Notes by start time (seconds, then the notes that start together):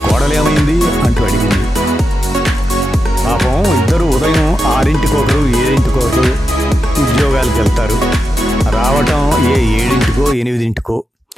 Already playing: G#3, reverse cymbal
0.10 E1 E3 G#3 B3 E4 F#4 B4 B5, kick, closed hi-hat, crash, ride, shaker
0.22 closed hi-hat
0.34 open hi-hat, shaker
0.45 E1 G#3 B3 E4 F#4 C#5 C#6, closed hi-hat, shaker
0.57 kick, clap, closed hi-hat, ride, shaker
0.69 closed hi-hat
0.81 E1 G#3 B3 E4 F#4 C#5 C#6, open hi-hat, shaker
0.93 closed hi-hat, shaker
1.05 kick, closed hi-hat, ride, shaker
1.16 E1 G#3 B3 E4 F#4 B4 B5, cross-stick, closed hi-hat
1.28 open hi-hat, shaker
1.40 closed hi-hat, shaker
1.52 E1 G#3 E4 F#4 C#5 C#6, kick, clap, closed hi-hat, ride, shaker
1.64 closed hi-hat
1.75 E2 G#3 B3 E4 F#4 B4 B5, cross-stick, open hi-hat, shaker
1.87 closed hi-hat, shaker
1.99 F#1 C#3 F#3 A#3 C#4 F#4 A#4 A#5, kick, closed hi-hat, ride, shaker
2.11 closed hi-hat
2.23 open hi-hat, shaker
2.35 F#1 C#4 F#4 C#5 C#6, closed hi-hat, shaker
2.46 kick, clap, closed hi-hat, ride, shaker
2.58 closed hi-hat
2.70 F#1 C#4 F#4 C#5 C#6, open hi-hat, shaker
2.82 closed hi-hat, shaker
2.94 kick, closed hi-hat, ride, shaker
3.05 F#1 C#4 F#4 A#4 A#5, cross-stick, closed hi-hat
3.17 open hi-hat, shaker
3.29 closed hi-hat, shaker
3.41 F#2 C#4 F#4 C#5 C#6, kick, clap, closed hi-hat, ride, shaker
3.53 closed hi-hat
3.64 F#2 C#4 F#4 A#4 A#5, cross-stick, open hi-hat, shaker
3.76 closed hi-hat, shaker
3.88 G#1 B2 D#3 G#3 D#4 G#4 B4 B5, kick, closed hi-hat, ride, shaker
4.00 closed hi-hat
4.12 open hi-hat, shaker
4.24 G#1 D#4 G#4 C#5 C#6, closed hi-hat, shaker
4.35 kick, clap, closed hi-hat, ride, shaker
4.47 closed hi-hat
4.59 G#1 D#4 G#4 C#5 C#6, open hi-hat, shaker
4.71 closed hi-hat, shaker
4.83 kick, closed hi-hat, ride, shaker
4.94 G#1 D#4 G#4 B4 B5, cross-stick, closed hi-hat
5.06 open hi-hat, shaker
5.18 closed hi-hat, shaker
5.30 G#2 D#4 G#4 C#5 C#6, kick, clap, closed hi-hat, ride, shaker
5.42 closed hi-hat
5.53 G#1 D#4 G#4 B4 B5, cross-stick, open hi-hat, shaker
5.65 closed hi-hat, shaker
5.77 C#2 C#3 E3 G#3 E4 G#4 C#5 C#6, kick, closed hi-hat, ride, shaker
5.89 closed hi-hat
6.01 open hi-hat, shaker
6.12 C#2 E4 G#4 D#5 D#6, closed hi-hat, shaker
6.24 kick, clap, closed hi-hat, ride, shaker
6.36 closed hi-hat
6.48 C#2 E4 G#4 D#5 D#6, open hi-hat, shaker
6.60 closed hi-hat, shaker
6.72 kick, closed hi-hat, ride, shaker
6.83 C#2 E4 G#4 C#5 C#6, cross-stick, closed hi-hat
6.95 C#2 E4 G#4 D#5 D#6, open hi-hat, shaker
7.07 C#2 E4 G#4 D#5 D#6, closed hi-hat, shaker
7.19 kick, clap, closed hi-hat, ride, shaker
7.31 C#2 E4 G#4 B4 B5, closed hi-hat
7.43 cross-stick, open hi-hat, shaker
7.54 closed hi-hat, shaker
7.66 E1 E3 G#3 B3 E4 F#4 B4 B5, kick, closed hi-hat, ride, shaker
7.78 closed hi-hat
7.90 open hi-hat, shaker
8.01 E1 G#3 B3 E4 F#4 C#5 C#6, closed hi-hat, shaker
8.13 kick, clap, closed hi-hat, ride, shaker
8.25 closed hi-hat
8.37 E1 G#3 B3 E4 F#4 C#5 C#6, open hi-hat, shaker
8.49 closed hi-hat, shaker
8.61 kick, closed hi-hat, ride, shaker
8.72 E1 G#3 B3 E4 F#4 B4 B5, cross-stick, closed hi-hat
8.84 open hi-hat, shaker
8.96 closed hi-hat, shaker
9.08 E1 G#3 B3 E4 F#4 C#5 C#6, kick, clap, closed hi-hat, ride, shaker
9.20 closed hi-hat
9.31 E2 G#3 B3 E4 F#4 B4 B5, cross-stick, open hi-hat, shaker
9.43 closed hi-hat, shaker
9.55 F#1 C#3 F#3 A#3 C#4 F#4 A#4 A#5, kick, closed hi-hat, ride, shaker
9.67 closed hi-hat
9.79 open hi-hat, shaker
9.90 F#1 C#4 F#4 C#5 C#6, closed hi-hat, shaker
10.02 kick, clap, closed hi-hat, ride, shaker
10.14 closed hi-hat
10.26 F#1 C#4 F#4 C#5 C#6, open hi-hat, shaker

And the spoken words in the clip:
కోడలేమైంది? అంటూ అడిగింది. పాపం ఇద్దరు ఉదయం ఆరింటికొకరు ఏడింటికొకరు ఉద్యోగాలకు వెళ్తారు. రావటం ఏ ఏడింటికో ఎనిమిదింటికో.